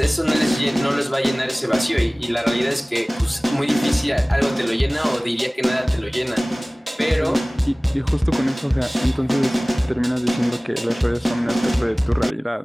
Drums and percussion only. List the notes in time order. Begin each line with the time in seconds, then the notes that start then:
0.03 kick, closed hi-hat
0.28 snare, closed hi-hat
0.34 snare, closed hi-hat
0.41 snare, closed hi-hat
0.46 snare, closed hi-hat
0.51 snare, closed hi-hat
0.66 snare
0.76 snare, closed hi-hat
0.90 snare
1.01 closed hi-hat
1.14 closed hi-hat
1.25 snare, closed hi-hat
1.49 closed hi-hat
1.73 snare, closed hi-hat
1.98 kick, closed hi-hat
2.23 closed hi-hat
2.37 closed hi-hat
2.47 snare, closed hi-hat
2.60 snare
2.71 closed hi-hat
2.95 closed hi-hat
3.09 snare
3.20 kick, closed hi-hat
3.33 closed hi-hat
3.44 snare, closed hi-hat
3.68 snare, closed hi-hat
3.75 snare, closed hi-hat
3.82 snare, closed hi-hat
3.88 snare, closed hi-hat
3.93 kick, closed hi-hat
4.18 kick, closed hi-hat
4.31 kick
4.42 snare, closed hi-hat
4.55 snare
4.67 closed hi-hat
4.80 kick
4.90 open hi-hat
5.04 snare
5.14 closed hi-hat
5.39 closed hi-hat
5.63 snare, closed hi-hat
5.88 kick, closed hi-hat
6.13 closed hi-hat
6.27 closed hi-hat
6.37 snare, closed hi-hat
6.51 snare
6.62 closed hi-hat
6.86 closed hi-hat
7.00 snare
7.11 kick, closed hi-hat
7.25 closed hi-hat
7.35 snare, closed hi-hat
7.59 kick, closed hi-hat
7.84 kick, closed hi-hat
8.07 kick, closed hi-hat
8.22 kick
8.32 snare, closed hi-hat
8.47 snare
8.57 closed hi-hat
8.71 kick
8.81 open hi-hat
8.95 snare
9.05 kick, closed hi-hat
9.30 snare, closed hi-hat
9.43 snare, closed hi-hat
9.54 snare, closed hi-hat
9.68 snare, closed hi-hat
9.78 kick, closed hi-hat
10.04 closed hi-hat
10.16 closed hi-hat
10.27 snare, closed hi-hat
10.41 snare
10.52 closed hi-hat
10.76 closed hi-hat
10.90 snare
11.01 kick, closed hi-hat
11.15 closed hi-hat
11.25 snare, closed hi-hat
11.49 snare, closed hi-hat
11.55 snare, closed hi-hat
11.63 snare, closed hi-hat
11.68 snare, closed hi-hat
11.74 kick, closed hi-hat
11.98 kick, closed hi-hat
12.12 kick
12.22 snare, closed hi-hat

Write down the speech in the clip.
eso no les, no les va a llenar ese vacío. Y, la realidad es que, pues, muy difícil algo te lo llena o diría que nada te lo llena. Pero... Y, y justo con eso, o sea, entonces terminas diciendo que las redes son un escape de tu realidad,